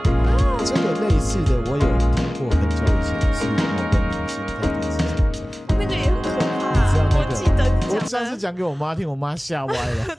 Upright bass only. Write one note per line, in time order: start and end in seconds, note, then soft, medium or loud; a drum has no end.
0.05 0.34 A#1 loud
1.10 1.40 G#1 loud
1.65 muted upright bass stroke medium
1.82 2.11 A#1 medium
2.52 3.11 D#2 loud
3.93 4.22 D#2 loud
4.48 muted upright bass stroke soft
4.64 5.09 D#2 loud
5.70 5.99 G#1 loud
6.75 7.05 F#1 medium
7.30 muted upright bass stroke soft
7.47 7.76 F1 loud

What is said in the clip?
这个类似的我有听过，很久以前是某个明星在电视上讲的，那个也很可怕。你知道那个吗？我记得你讲的，我上次讲给我妈听，我妈吓歪了。